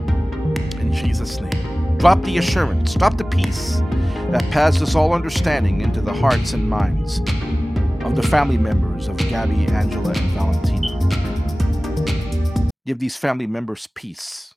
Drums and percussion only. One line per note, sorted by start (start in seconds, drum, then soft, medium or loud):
0.08 kick loud
0.56 finger snap loud
0.56 kick loud
1.04 kick loud
1.52 finger snap loud
1.52 kick loud
2.00 kick loud
2.48 finger snap loud
2.48 kick loud
2.96 kick loud
3.44 finger snap loud
3.44 kick loud
3.92 kick loud
4.40 finger snap loud
4.40 kick loud
4.88 kick loud
5.36 finger snap loud
5.36 kick loud
5.84 kick loud
6.32 kick loud
6.32 clap loud
6.80 kick loud
7.28 kick loud
7.28 clap loud
7.76 kick loud
8.24 kick loud
8.24 clap loud
8.72 kick loud
9.20 kick loud
9.20 clap loud
9.68 kick loud
9.68 shaker medium
9.81 shaker medium
9.92 shaker soft
10.05 shaker medium
10.16 kick loud
10.16 clap loud
10.16 shaker medium
10.29 shaker soft
10.40 shaker medium
10.53 shaker medium
10.64 kick loud
10.64 shaker medium
10.77 shaker medium
10.88 shaker medium
11.01 shaker medium
11.12 kick loud
11.12 clap loud
11.12 shaker medium
11.25 shaker medium
11.36 shaker soft
11.49 shaker medium
11.60 kick loud
11.60 closed hi-hat medium
11.60 shaker medium
11.73 shaker medium
11.84 closed hi-hat soft
11.84 shaker medium
11.97 shaker medium
12.08 kick loud
12.08 clap loud
12.08 closed hi-hat medium
12.08 shaker medium
12.21 shaker medium
12.32 closed hi-hat medium
12.32 shaker medium
12.45 shaker medium
12.56 kick loud
12.56 closed hi-hat medium
12.56 shaker medium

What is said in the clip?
In Jesus' name. Drop the assurance, drop the peace that passes all understanding into the hearts and minds of the family members of Gabby, Angela, and Valentina. Give these family members peace.